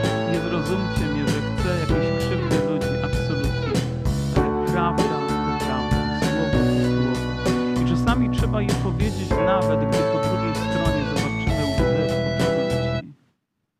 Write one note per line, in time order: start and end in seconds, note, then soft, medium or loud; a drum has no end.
0.00 0.11 A1 medium
0.00 0.31 A2 medium
0.00 0.04 A3 medium
0.00 1.87 A3 medium
0.00 1.16 A3 medium
0.00 1.87 C#4 medium
0.00 0.04 E4 medium
0.00 4.33 E4 medium
0.00 0.36 C#5 medium
0.00 1.92 C#5 medium
0.00 snare loud
0.00 closed hi-hat medium
0.04 1.16 E4 medium
0.04 1.16 G4 medium
0.34 0.60 A1 medium
0.34 1.63 B4 medium
0.34 closed hi-hat medium
0.66 0.91 A1 medium
0.66 closed hi-hat medium
0.96 1.22 A1 medium
0.96 kick medium
0.96 closed hi-hat medium
1.27 1.53 A1 medium
1.27 snare medium
1.27 closed hi-hat medium
1.58 1.84 F#1 medium
1.58 1.90 A4 medium
1.58 kick medium
1.58 open hi-hat medium
1.89 2.15 E1 medium
1.89 4.34 E3 medium
1.89 2.79 E3 medium
1.89 2.46 G3 medium
1.89 2.46 E4 medium
1.89 4.34 G4 medium
1.89 2.48 G4 medium
1.89 4.34 B4 medium
1.89 2.46 B4 medium
1.89 kick loud
1.89 closed hi-hat medium
2.20 2.58 E1 medium
2.20 closed hi-hat medium
2.51 3.63 G3 medium
2.51 3.63 E4 medium
2.51 3.64 B4 medium
2.51 snare medium
2.51 closed hi-hat medium
2.81 3.07 E1 medium
2.81 3.71 B4 medium
2.81 closed hi-hat medium
3.13 3.38 E1 medium
3.13 kick medium
3.13 closed hi-hat medium
3.44 3.69 E1 medium
3.44 kick medium
3.44 closed hi-hat medium
3.74 4.00 E1 medium
3.74 snare loud
3.74 closed hi-hat loud
4.05 4.31 C#2 medium
4.05 kick medium
4.05 open hi-hat medium
4.36 4.62 D2 medium
4.36 6.51 D3 medium
4.36 5.26 D3 medium
4.36 4.93 A3 medium
4.36 9.27 D4 medium
4.36 9.27 F#4 medium
4.36 4.93 F#4 medium
4.36 6.51 A4 medium
4.36 4.93 D5 medium
4.36 kick loud
4.36 closed hi-hat medium
4.67 5.05 D2 medium
4.67 closed hi-hat medium
4.98 6.11 A3 medium
4.98 6.11 F#4 medium
4.98 5.63 A4 medium
4.98 6.11 D5 medium
4.98 snare loud
4.98 closed hi-hat medium
5.28 5.55 D2 medium
5.28 closed hi-hat medium
5.60 5.86 D2 medium
5.60 6.22 D5 medium
5.60 closed hi-hat medium
5.91 6.17 D2 medium
5.91 kick medium
5.91 closed hi-hat medium
6.22 6.47 D2 medium
6.22 6.84 C#5 medium
6.22 snare loud
6.22 closed hi-hat medium
6.52 7.04 B1 medium
6.52 7.42 B2 medium
6.52 9.28 B3 medium
6.52 7.37 B3 medium
6.52 7.38 D4 medium
6.52 7.37 F#4 medium
6.52 kick loud
6.52 open hi-hat medium
6.84 7.73 B4 medium
6.84 closed hi-hat medium
7.15 7.53 B1 medium
7.15 closed hi-hat medium
7.46 8.58 B3 medium
7.46 8.58 F#4 medium
7.46 8.58 D5 medium
7.46 snare medium
7.46 closed hi-hat medium
7.76 8.02 B1 loud
7.76 closed hi-hat medium
8.08 8.33 B1 medium
8.08 kick medium
8.08 closed hi-hat medium
8.38 8.64 B1 medium
8.38 kick medium
8.38 closed hi-hat medium
8.69 8.95 B1 medium
8.69 snare medium
8.69 closed hi-hat loud
9.00 9.26 G1 medium
9.00 kick medium
9.00 open hi-hat medium
9.30 9.56 A1 medium
9.30 10.20 A2 medium
9.30 11.75 A3 medium
9.30 9.87 A3 medium
9.30 11.76 C#4 medium
9.30 13.02 E4 medium
9.30 9.87 E4 medium
9.30 9.37 C5 medium
9.30 kick loud
9.30 closed hi-hat medium
9.37 9.91 C#5 medium
9.62 10.00 A1 medium
9.62 closed hi-hat medium
9.92 11.06 A3 medium
9.92 11.06 E4 medium
9.92 10.57 A4 medium
9.92 11.05 C#5 medium
9.92 snare medium
9.92 closed hi-hat medium
10.23 10.49 A1 loud
10.23 closed hi-hat medium
10.55 10.80 A1 medium
10.55 11.04 C#5 medium
10.55 closed hi-hat medium
10.70 snare soft
10.85 11.11 A1 medium
10.85 kick medium
10.85 closed hi-hat medium
11.04 11.19 B4 medium
11.16 11.42 A1 medium
11.16 11.49 F#5 loud
11.16 snare medium
11.16 closed hi-hat loud
11.47 11.73 F#1 medium
11.47 12.10 E5 loud
11.47 kick medium
11.47 open hi-hat medium
11.78 12.04 E1 medium
11.78 13.02 E3 medium
11.78 12.67 E3 medium
11.78 12.35 G3 medium
11.78 12.35 E4 medium
11.78 13.02 G4 medium
11.78 13.02 B4 medium
11.78 12.35 B4 medium
11.78 kick loud
11.78 closed hi-hat medium
12.09 12.47 E1 medium
12.09 12.99 E5 medium
12.09 closed hi-hat medium
12.40 13.02 G3 medium
12.40 13.02 E4 medium
12.40 13.02 B4 medium
12.40 snare loud
12.40 closed hi-hat medium
12.70 12.97 E1 medium
12.70 closed hi-hat medium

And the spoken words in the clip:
nie zrozumcie mnie, że chcę jakiejś krzywdy ludzi, absolutnie. Ale prawda to prawda, słowo to słowo. I czasami trzeba je powiedzieć, nawet gdy po drugiej stronie zobaczymy łzy w oczach ludzi.